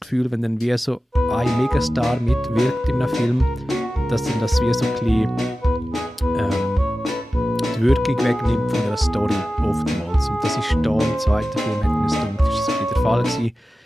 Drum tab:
HH |x---x---|--------|--------|--------|
SD |--------|--o---o-|--o---o-|--o---o-|
BD |--------|o---o---|o---o---|o---o---|

HH |--------|--------|--------|--------|
SD |--o---o-|--o---o-|--o---o-|--o-o-o-|
BD |o---o---|o---o---|o---o---|o---o---|

HH |--------|--------|--------|--------|
SD |--o---o-|--o---o-|-ooo--o-|-oo---o-|
BD |o---o---|o---o---|o---o---|o---o---|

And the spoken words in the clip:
Gefühl, wenn dann wie so ein Megastar mitwirkt in einem Film, dass dann das wie so ein bisschen, ähm, die Wirkung wegnimmt von einer Story oftmals. Und das ist da im zweiten Film, hat mir dunkel, ist das ein bisschen der Fall gewesen.